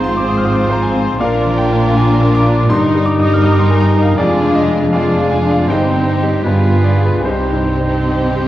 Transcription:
Already playing: G#1 G#2 F3 G#3 C4 F4 C5 A#5 C6
0.03 C6
0.17 C4 D6
0.29 D#6
0.37 F6
0.45 F4 D#6
0.53 D6
0.62 C6
0.70 C5 A#5
0.83 G#5
0.95 C4
1.19 A#1 A#2 D4 F4 A#4 D5 F5 A#5
1.46 F3
1.58 G5
1.71 D4
1.96 F4 G#5
2.21 A#4
2.35 D6
2.46 D4
2.69 G1 G2 G3 D#4 A#4 D#5 A#5 C6
2.95 G3
3.06 D6
3.18 D#4 D#6
3.33 F6
3.43 G3 D#6
3.52 D6
3.59 C6
3.69 A#4 G#5
3.80 A#5
3.94 D#4
4.02 F5
4.17 F1 F2 G#3 D4 F4 G#4 D5 G#5
4.44 F3
4.55 D#5
4.69 D4
4.91 D4 F4 G#4 D5 F5 G#5
5.21 G#4
5.31 G#5
5.44 D4
5.51 F5
5.68 G1 G2 C4 D#4 G4 C5 G5
5.72 D#5
5.96 C4
6.22 D#4 G4
6.43 G1 G2 B3 F4 G#4 B4 G#5
6.71 B3
6.84 D5
6.98 F4 G#4
7.05 B4
7.23 C2 C3 C4 D#4 G4 C5 G5
7.53 G2
7.81 C4
8.09 D#4
8.35 G4

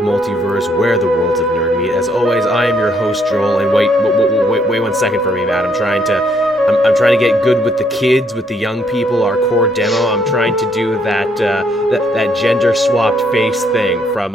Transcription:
Already playing: G#4
0.10 B4
2.25 D#5
3.31 C#5
4.42 B4
5.49 D#5
6.58 C#5
8.77 B4
9.84 A4
10.94 G#4
12.00 C#5
13.07 B4

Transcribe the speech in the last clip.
multiverse where the worlds of nerd meet. As always, I am your host Joel. And wait, wait, wait, wait one second for me, Matt. I'm trying to, I'm, I'm trying to get good with the kids, with the young people. Our core demo. I'm trying to do that uh, that that gender swapped face thing from